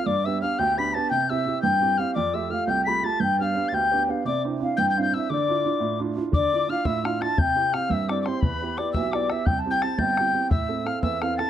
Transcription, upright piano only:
X:1
M:6/8
L:1/8
Q:3/8=115
K:C
V:1 name="Upright piano"
G,, [B,DG] [B,DG] D,, [B,DG] [B,DG] | C, [CEG] [CEG] G,, [CEG] [CEG] | F,, [A,FG] [A,FG] C,, [A,FG] [A,FG] | G,, [B,DG] [B,DG] D,, [B,DG] [B,DG] |
C, [CDE] [CDE] G,, [CDE] [CDE] | D, [DEF] [DEF] A,, [DEF] [DEF] | D, [DEF] [DEF] A,, [DEF] [DEF] | C, [CEG] [CEG] G,, [CEG] [CEG] |
E,, [B,EG] [B,EG] B,,, [B,EG] [B,EG] | C,, [CEG] [CEG] G,,, [CEG] [CEG] | A,, [CEA] [CEA] E,, [CEA] [CEA] |]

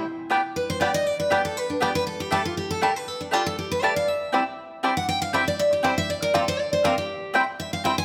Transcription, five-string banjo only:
X:1
M:4/4
L:1/8
Q:1/4=239
K:C
V:1 name="Five-string banjo"
z2 [G,B,D] z3 [G,B,D] z | z2 [G,B,D] z3 [G,B,D] z | z2 [G,D] z3 [G,D] z | z2 [G,D] z3 [G,D] z |
z2 [G,CD] z3 [G,CD] z | z2 [G,CD] z3 [G,CD] z | z2 [_B,CD] z3 [B,CD] z | z2 [G,CE] z3 [G,CE] z |]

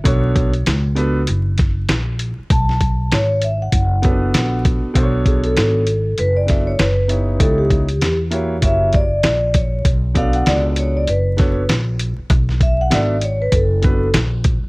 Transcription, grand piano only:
X:1
M:4/4
L:1/8
Q:"Swing 16ths" 1/4=98
K:F#m
V:1 name="Grand piano"
[B,DFAc] z2 [B,DFAB] z4 | z4 z [B,CDFAB]3 | [B,DFA=c^c]3 z2 [B,DFAe] z [B,^DE=Gc] | [B,^DE=Gc] z2 [^A,EFGc] [A,EFGc] z3 |
z [B,CDFAd]3 z [B,DFAc] z2 | z2 [B,DFAe] z2 [B,DFAB] z2 |]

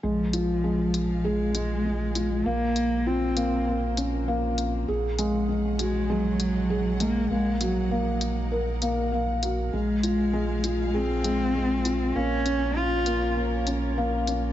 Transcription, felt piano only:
X:1
M:4/4
L:1/8
Q:1/4=99
K:Bbm
V:1 name="Felt piano"
A, F A, z A A, A, F | B, z F B, B, D B, z | A A, A, G A, z A A, | B, G B, z B B, B, G |
A, F A, F A A, A, F | B, D F B, B, D B, D |]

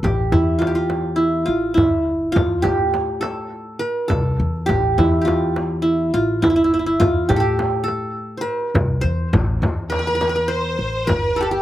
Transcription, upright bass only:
X:1
M:4/4
L:1/8
Q:1/4=103
K:none
V:1 name="Upright bass" clef=bass
A,,, E,,4 A,,, G,,,2 | E,, A,,4 z C,, E,, | A,,, E,,4 A,,, G,,,2 | E,, A,,4 z C,, E,, |
A,,, E,,4 A,,, G,,,2 |]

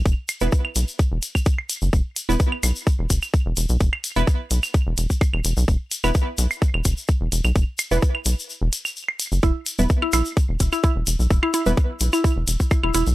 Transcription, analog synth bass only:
X:1
M:4/4
L:1/16
Q:1/4=128
K:Clyd
V:1 name="Analog synth bass" clef=bass
E,,, z2 E,,, z2 B,,, z2 E,,, z4 z F,,, | E,,, z2 E,,, z2 B,,, z2 E,,, E,,, z2 E,,, E,,, B,,, | E,,, z2 E,,, z2 B,,, z2 E,,, E,,, z2 E,,, E,,, B,,, | E,,, z2 E,,, z2 B,,, z2 E,,, E,,, z2 E,,, E,,, B,,, |
E,,, z2 E,,, z2 B,,, z2 E,,, z4 z F,,, | E,,, z2 E,,, z2 B,,, z2 E,,, E,,, z2 E,,, E,,, B,,, | E,,, z2 E,,, z2 B,,, z2 E,,, E,,, z2 E,,, E,,, B,,, |]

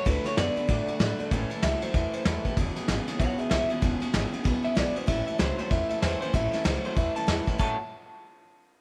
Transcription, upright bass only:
X:1
M:4/4
L:1/8
Q:"Swing" 1/4=191
K:A
V:1 name="Upright bass" clef=bass
D,, z F,, z A,, z A,, z | A,,, z C,, z E,, z E,, z | E,,, z G,,, z B,,, z B,,, z | E,,, z G,,, z B,,, z B,,, z |
A,,, z C,, z E,, z E,, z | A,,, z C,, z E,, z E,, z | A,,, z6 z |]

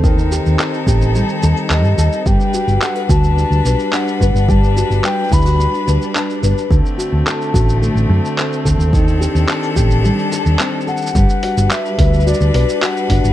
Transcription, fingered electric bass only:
X:1
M:4/4
L:1/16
Q:1/4=108
K:G
V:1 name="Fingered electric bass" clef=bass
_E,,2 z E,, z2 A,,,2 z2 E,, z E,, G,, E,, z | G,,, z2 G,,, z2 D,,2 z D,, B,,, z3 G,,, G,,,- | G,,,2 z G,,, z2 D,,2 z2 D,, z3 G,,, z | D,, z2 D,, z2 A,,,2 z A,,, F,, z3 D,, _E,,- |
_E,,2 z E,, z2 A,,,2 z3 E,, z4 | G,,, z2 G,,, z2 D,,2 z D,, B,,, z3 G,,, G,,, |]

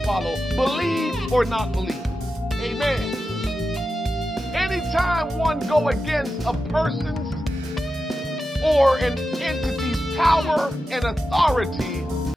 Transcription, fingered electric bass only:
X:1
M:4/4
L:1/16
Q:1/4=97
K:Dphr
V:1 name="Fingered electric bass" clef=bass
_A,,,2 A,,,2 z _A,, z A,,, A,,,2 B,,,2 z G,,, _C,, B,,, | A,,,2 A,,,2 z A,, z A,,,2 z A,,,2 =B,,, _A,,, C,, B,,, | B,,,2 B,,,2 z B,, z B,,, z B,,, C,, B,,, B,, B,,, z E,, | D,,2 D,,2 z D, z D,, D,,2 F,,2 z D,, =E,, _E,, |
D,,2 D,,2 z D, z D,, D,,2 F,,2 z D,, D,, _D,, |]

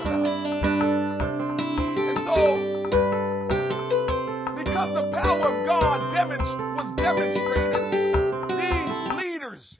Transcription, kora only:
X:1
M:12/8
L:1/8
Q:3/8=104
K:G
V:1 name="Kora"
A d2 B A3 C3 A2- | A d2 B A3 C3 A2- | A d2 B A3 C3 A2- | A d2 B A3 C3 A2 |]
V:2 name="Kora" clef=bass
G,,2 z G,,2 z C,2 z C2 z | G,,2 z G,,2 z C,2 z C2 z | G,,2 z G,,2 z C,2 z C2 z | G,,2 z G,,2 z C,2 z C2 z |]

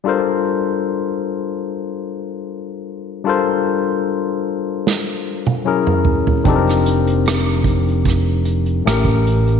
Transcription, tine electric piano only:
X:1
M:4/4
L:1/8
Q:"Swing 16ths" 1/4=75
K:Gm
V:1 name="Tine electric piano"
[G,DFABc]8 | [G,DFABc]6 [^F,^C=E^G^A]2 | [F,CDEGAB]6 [A,,A,^CGB]2 |]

